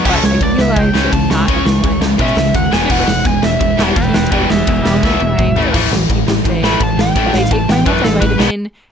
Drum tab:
CC |x-------|--------|x-------|--------|
RD |--x-x-x-|x-x-x-x-|--x-x-x-|x-x-----|
SD |-o-o-o-o|-o-o-o-o|-o-o-o-o|-o-oo---|
T2 |--------|--------|--------|------o-|
FT |--------|--------|--------|-------o|
BD |o-o-o-o-|o-o-o-o-|o-o-o-o-|o-o-o-o-|

CC |x-------|--------|
RD |--x-x-x-|x-x-x-x-|
SD |-o-o-o-o|-o-o-o-o|
T2 |--------|--------|
FT |--------|--------|
BD |o-o-o-o-|o-o-o-o-|